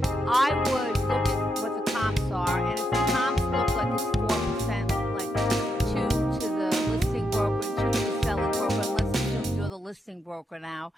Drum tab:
HH |x-x-x-x-x-x-x-x-|x-x-x-x-x-x-x-x-|x-x-x-x-x-x-x-x-|x-x-x-x-x-x-x-x-|
SD |----o-------o---|---oo-------o---|---oo-------o---|----o----o--o---|
BD |o-----o-o-----o-|------o-o--o----|o-----o-o-----o-|------o----o----|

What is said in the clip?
I would look at what the comps are, and if the comps look like it's four percent, like two to the listing broker and two to the selling broker, and let's assume you're the listing broker now.